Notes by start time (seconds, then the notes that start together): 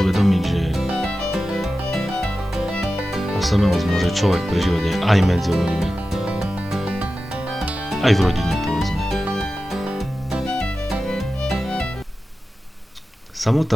Already playing: D2 D3
0.00 D3
0.13 D3 G3 B3 D4 G4
0.44 C2 C3 E3
0.73 E3 G3 C4 E4
0.89 G3 F#5
1.03 G1 G2 C4 E5
1.19 E3 D5
1.33 E3 G3 C4 E4 C5
1.49 E4 B4
1.63 C2 C3 E3 C5
1.79 G3 D5
1.93 E3 G3 C4 E4 E5
2.08 G3 C4 E4 F#5
2.22 G1 G2 C4 E5
2.38 E3 G4
2.52 E3 G3 C4 E4 C5
2.68 C4 E4 E5
2.82 G1 G2 G3 D5
2.98 D4 B4
3.12 D3 G3 B3 G4
3.28 D4 A4
3.42 D2 D3 G4 B4
3.58 D4 C5
3.72 D3 G3 B3 G4 D5
3.88 B3 D#5
4.02 G1 G2 G3 D5
4.18 D4 C5
4.32 D3 G3 B3 G4 B4
4.49 D4 A4
4.62 D2 D3 G4 B4
4.78 D4
4.92 D3 G3 B3 G4
5.08 B3 A4
5.22 C2 C3 G3 G4
5.38 C4
5.52 E3 G3 C4 E4
5.67 G3
5.82 B1 G2 E4
5.98 G3
6.11 A1 E3 G3 C4 E4
6.27 E4
6.41 G1 G2 G3
6.57 D4
6.71 D3 G3 B3 G4
6.87 B3 D4 G4
7.01 D2 B2 G4
7.17 D4
7.31 C3 G3
7.47 B3 G5
7.61 D2 D3 G3 F#5
7.68 A3
7.77 D4 G5
7.91 D3 A3 D4 F#4 A5
8.07 D4 G5
8.21 A1 A2 D4 F#5
8.37 A3 G5
8.51 D3 A3 D4 F#4 A5
8.67 A3 A#5
8.81 G1 G2 G3 B5
8.97 A5
9.10 D3 G3 B3 G4 G5
9.26 G4 G5
9.40 D2 D3 D4
9.57 G3
9.70 D3 G3 B3 G4
9.87 G3
10.00 C2 C3
10.30 E3 G3 C4 E4
10.45 C4 E4 F#5
10.60 G1 G2 E5
10.76 D5
10.90 E3 G3 C4 E4 C5
11.06 B4
11.20 C2 C3 C5
11.35 D5
11.49 E3 G3 C4 E4 E5
11.65 F#5
11.80 B1 B2 E5
11.96 G4